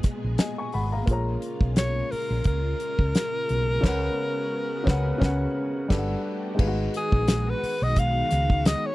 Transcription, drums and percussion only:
0, 0, Header, 1, 2, 480
1, 0, Start_track
1, 0, Tempo, 688863
1, 749, Time_signature, 4, 2, 24, 8
1, 6234, End_track
2, 0, Start_track
2, 0, Title_t, "Drums"
2, 22, Note_on_c, 9, 42, 57
2, 25, Note_on_c, 9, 38, 35
2, 28, Note_on_c, 9, 36, 81
2, 92, Note_off_c, 9, 42, 0
2, 94, Note_off_c, 9, 38, 0
2, 98, Note_off_c, 9, 36, 0
2, 266, Note_on_c, 9, 42, 94
2, 271, Note_on_c, 9, 38, 113
2, 336, Note_off_c, 9, 42, 0
2, 340, Note_off_c, 9, 38, 0
2, 505, Note_on_c, 9, 46, 37
2, 574, Note_off_c, 9, 46, 0
2, 748, Note_on_c, 9, 42, 72
2, 749, Note_on_c, 9, 36, 108
2, 818, Note_off_c, 9, 42, 0
2, 819, Note_off_c, 9, 36, 0
2, 990, Note_on_c, 9, 42, 61
2, 1059, Note_off_c, 9, 42, 0
2, 1119, Note_on_c, 9, 36, 81
2, 1189, Note_off_c, 9, 36, 0
2, 1227, Note_on_c, 9, 42, 93
2, 1231, Note_on_c, 9, 38, 107
2, 1296, Note_off_c, 9, 42, 0
2, 1301, Note_off_c, 9, 38, 0
2, 1477, Note_on_c, 9, 46, 54
2, 1546, Note_off_c, 9, 46, 0
2, 1702, Note_on_c, 9, 42, 88
2, 1710, Note_on_c, 9, 36, 80
2, 1771, Note_off_c, 9, 42, 0
2, 1780, Note_off_c, 9, 36, 0
2, 1951, Note_on_c, 9, 42, 56
2, 2020, Note_off_c, 9, 42, 0
2, 2082, Note_on_c, 9, 36, 78
2, 2151, Note_off_c, 9, 36, 0
2, 2194, Note_on_c, 9, 42, 96
2, 2198, Note_on_c, 9, 38, 108
2, 2263, Note_off_c, 9, 42, 0
2, 2268, Note_off_c, 9, 38, 0
2, 2433, Note_on_c, 9, 42, 49
2, 2502, Note_off_c, 9, 42, 0
2, 2673, Note_on_c, 9, 36, 91
2, 2675, Note_on_c, 9, 49, 74
2, 2678, Note_on_c, 9, 38, 90
2, 2743, Note_off_c, 9, 36, 0
2, 2744, Note_off_c, 9, 49, 0
2, 2747, Note_off_c, 9, 38, 0
2, 3394, Note_on_c, 9, 36, 98
2, 3399, Note_on_c, 9, 38, 99
2, 3463, Note_off_c, 9, 36, 0
2, 3468, Note_off_c, 9, 38, 0
2, 3634, Note_on_c, 9, 36, 98
2, 3641, Note_on_c, 9, 38, 105
2, 3704, Note_off_c, 9, 36, 0
2, 3710, Note_off_c, 9, 38, 0
2, 4113, Note_on_c, 9, 36, 98
2, 4113, Note_on_c, 9, 49, 76
2, 4116, Note_on_c, 9, 38, 94
2, 4182, Note_off_c, 9, 49, 0
2, 4183, Note_off_c, 9, 36, 0
2, 4185, Note_off_c, 9, 38, 0
2, 4592, Note_on_c, 9, 36, 102
2, 4593, Note_on_c, 9, 49, 89
2, 4661, Note_off_c, 9, 36, 0
2, 4662, Note_off_c, 9, 49, 0
2, 4836, Note_on_c, 9, 42, 73
2, 4906, Note_off_c, 9, 42, 0
2, 4963, Note_on_c, 9, 36, 87
2, 5033, Note_off_c, 9, 36, 0
2, 5070, Note_on_c, 9, 42, 98
2, 5075, Note_on_c, 9, 38, 109
2, 5140, Note_off_c, 9, 42, 0
2, 5145, Note_off_c, 9, 38, 0
2, 5320, Note_on_c, 9, 46, 58
2, 5390, Note_off_c, 9, 46, 0
2, 5548, Note_on_c, 9, 42, 89
2, 5551, Note_on_c, 9, 36, 82
2, 5618, Note_off_c, 9, 42, 0
2, 5621, Note_off_c, 9, 36, 0
2, 5788, Note_on_c, 9, 42, 62
2, 5790, Note_on_c, 9, 38, 38
2, 5857, Note_off_c, 9, 42, 0
2, 5860, Note_off_c, 9, 38, 0
2, 5921, Note_on_c, 9, 36, 85
2, 5991, Note_off_c, 9, 36, 0
2, 6031, Note_on_c, 9, 42, 112
2, 6035, Note_on_c, 9, 38, 109
2, 6100, Note_off_c, 9, 42, 0
2, 6105, Note_off_c, 9, 38, 0
2, 6234, End_track
0, 0, End_of_file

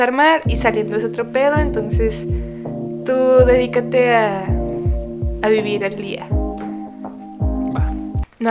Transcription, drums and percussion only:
0, 0, Header, 1, 2, 480
1, 0, Start_track
1, 0, Key_signature, -3, "minor"
1, 0, Tempo, 731707
1, 304, Time_signature, 4, 2, 24, 8
1, 5402, End_track
2, 0, Start_track
2, 0, Title_t, "Drums"
2, 303, Note_on_c, 9, 36, 106
2, 303, Note_on_c, 9, 42, 51
2, 369, Note_off_c, 9, 36, 0
2, 369, Note_off_c, 9, 42, 0
2, 426, Note_on_c, 9, 42, 26
2, 491, Note_off_c, 9, 42, 0
2, 544, Note_on_c, 9, 42, 92
2, 610, Note_off_c, 9, 42, 0
2, 666, Note_on_c, 9, 42, 53
2, 731, Note_off_c, 9, 42, 0
2, 784, Note_on_c, 9, 39, 103
2, 850, Note_off_c, 9, 39, 0
2, 904, Note_on_c, 9, 42, 26
2, 970, Note_off_c, 9, 42, 0
2, 1023, Note_on_c, 9, 36, 96
2, 1024, Note_on_c, 9, 42, 85
2, 1089, Note_off_c, 9, 36, 0
2, 1089, Note_off_c, 9, 42, 0
2, 1143, Note_on_c, 9, 42, 50
2, 1208, Note_off_c, 9, 42, 0
2, 1263, Note_on_c, 9, 36, 105
2, 1263, Note_on_c, 9, 42, 51
2, 1328, Note_off_c, 9, 42, 0
2, 1329, Note_off_c, 9, 36, 0
2, 1385, Note_on_c, 9, 42, 26
2, 1451, Note_off_c, 9, 42, 0
2, 1503, Note_on_c, 9, 42, 90
2, 1504, Note_on_c, 9, 36, 56
2, 1569, Note_off_c, 9, 36, 0
2, 1569, Note_off_c, 9, 42, 0
2, 1625, Note_on_c, 9, 42, 51
2, 1690, Note_off_c, 9, 42, 0
2, 1742, Note_on_c, 9, 39, 112
2, 1808, Note_off_c, 9, 39, 0
2, 1864, Note_on_c, 9, 42, 25
2, 1929, Note_off_c, 9, 42, 0
2, 1982, Note_on_c, 9, 42, 86
2, 2048, Note_off_c, 9, 42, 0
2, 2103, Note_on_c, 9, 42, 52
2, 2168, Note_off_c, 9, 42, 0
2, 2223, Note_on_c, 9, 36, 111
2, 2223, Note_on_c, 9, 42, 51
2, 2289, Note_off_c, 9, 36, 0
2, 2289, Note_off_c, 9, 42, 0
2, 2344, Note_on_c, 9, 42, 26
2, 2410, Note_off_c, 9, 42, 0
2, 2462, Note_on_c, 9, 42, 91
2, 2528, Note_off_c, 9, 42, 0
2, 2584, Note_on_c, 9, 42, 51
2, 2650, Note_off_c, 9, 42, 0
2, 2705, Note_on_c, 9, 39, 105
2, 2705, Note_on_c, 9, 42, 49
2, 2770, Note_off_c, 9, 39, 0
2, 2770, Note_off_c, 9, 42, 0
2, 2826, Note_on_c, 9, 42, 25
2, 2891, Note_off_c, 9, 42, 0
2, 2943, Note_on_c, 9, 36, 103
2, 2945, Note_on_c, 9, 42, 91
2, 3009, Note_off_c, 9, 36, 0
2, 3010, Note_off_c, 9, 42, 0
2, 3066, Note_on_c, 9, 42, 51
2, 3131, Note_off_c, 9, 42, 0
2, 3183, Note_on_c, 9, 42, 52
2, 3184, Note_on_c, 9, 36, 107
2, 3249, Note_off_c, 9, 36, 0
2, 3249, Note_off_c, 9, 42, 0
2, 3306, Note_on_c, 9, 42, 26
2, 3371, Note_off_c, 9, 42, 0
2, 3424, Note_on_c, 9, 36, 58
2, 3424, Note_on_c, 9, 42, 86
2, 3490, Note_off_c, 9, 36, 0
2, 3490, Note_off_c, 9, 42, 0
2, 3547, Note_on_c, 9, 42, 51
2, 3612, Note_off_c, 9, 42, 0
2, 3665, Note_on_c, 9, 39, 121
2, 3730, Note_off_c, 9, 39, 0
2, 3786, Note_on_c, 9, 42, 25
2, 3852, Note_off_c, 9, 42, 0
2, 3904, Note_on_c, 9, 42, 92
2, 3970, Note_off_c, 9, 42, 0
2, 4025, Note_on_c, 9, 42, 54
2, 4091, Note_off_c, 9, 42, 0
2, 4144, Note_on_c, 9, 36, 111
2, 4145, Note_on_c, 9, 42, 51
2, 4209, Note_off_c, 9, 36, 0
2, 4211, Note_off_c, 9, 42, 0
2, 4268, Note_on_c, 9, 42, 25
2, 4333, Note_off_c, 9, 42, 0
2, 4386, Note_on_c, 9, 42, 92
2, 4451, Note_off_c, 9, 42, 0
2, 4506, Note_on_c, 9, 42, 51
2, 4572, Note_off_c, 9, 42, 0
2, 4624, Note_on_c, 9, 39, 111
2, 4624, Note_on_c, 9, 42, 49
2, 4690, Note_off_c, 9, 39, 0
2, 4690, Note_off_c, 9, 42, 0
2, 4746, Note_on_c, 9, 42, 26
2, 4811, Note_off_c, 9, 42, 0
2, 4864, Note_on_c, 9, 36, 106
2, 4866, Note_on_c, 9, 42, 84
2, 4929, Note_off_c, 9, 36, 0
2, 4931, Note_off_c, 9, 42, 0
2, 4986, Note_on_c, 9, 42, 50
2, 5052, Note_off_c, 9, 42, 0
2, 5103, Note_on_c, 9, 36, 110
2, 5105, Note_on_c, 9, 42, 52
2, 5169, Note_off_c, 9, 36, 0
2, 5171, Note_off_c, 9, 42, 0
2, 5226, Note_on_c, 9, 42, 25
2, 5292, Note_off_c, 9, 42, 0
2, 5343, Note_on_c, 9, 36, 58
2, 5345, Note_on_c, 9, 42, 87
2, 5402, Note_off_c, 9, 36, 0
2, 5402, Note_off_c, 9, 42, 0
2, 5402, End_track
0, 0, End_of_file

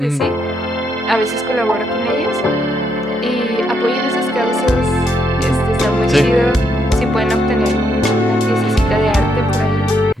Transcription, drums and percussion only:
0, 0, Header, 1, 2, 480
1, 0, Start_track
1, 0, Key_signature, -1, "major"
1, 0, Tempo, 743679
1, 146, Time_signature, 6, 3, 24, 8
1, 6536, End_track
2, 0, Start_track
2, 0, Title_t, "Drums"
2, 3022, Note_on_c, 9, 42, 60
2, 3024, Note_on_c, 9, 36, 72
2, 3087, Note_off_c, 9, 42, 0
2, 3088, Note_off_c, 9, 36, 0
2, 3270, Note_on_c, 9, 42, 34
2, 3335, Note_off_c, 9, 42, 0
2, 3498, Note_on_c, 9, 42, 34
2, 3562, Note_off_c, 9, 42, 0
2, 3740, Note_on_c, 9, 42, 60
2, 3753, Note_on_c, 9, 37, 83
2, 3805, Note_off_c, 9, 42, 0
2, 3817, Note_off_c, 9, 37, 0
2, 3985, Note_on_c, 9, 42, 38
2, 4050, Note_off_c, 9, 42, 0
2, 4225, Note_on_c, 9, 42, 46
2, 4226, Note_on_c, 9, 36, 64
2, 4290, Note_off_c, 9, 42, 0
2, 4291, Note_off_c, 9, 36, 0
2, 4465, Note_on_c, 9, 42, 70
2, 4467, Note_on_c, 9, 36, 79
2, 4529, Note_off_c, 9, 42, 0
2, 4531, Note_off_c, 9, 36, 0
2, 4713, Note_on_c, 9, 42, 36
2, 4778, Note_off_c, 9, 42, 0
2, 4943, Note_on_c, 9, 42, 35
2, 4961, Note_on_c, 9, 37, 24
2, 5008, Note_off_c, 9, 42, 0
2, 5026, Note_off_c, 9, 37, 0
2, 5186, Note_on_c, 9, 42, 60
2, 5198, Note_on_c, 9, 37, 86
2, 5250, Note_off_c, 9, 42, 0
2, 5263, Note_off_c, 9, 37, 0
2, 5427, Note_on_c, 9, 42, 42
2, 5491, Note_off_c, 9, 42, 0
2, 5662, Note_on_c, 9, 42, 45
2, 5664, Note_on_c, 9, 36, 77
2, 5727, Note_off_c, 9, 42, 0
2, 5729, Note_off_c, 9, 36, 0
2, 5901, Note_on_c, 9, 42, 67
2, 5904, Note_on_c, 9, 36, 76
2, 5966, Note_off_c, 9, 42, 0
2, 5969, Note_off_c, 9, 36, 0
2, 6152, Note_on_c, 9, 42, 38
2, 6216, Note_off_c, 9, 42, 0
2, 6379, Note_on_c, 9, 42, 37
2, 6444, Note_off_c, 9, 42, 0
2, 6536, End_track
0, 0, End_of_file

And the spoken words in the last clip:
y Ujú. así a veces colaboro con ellas y apoyen esas causas Ujú. este está muy Sí. chido si pueden obtener una piececita de arte por ahí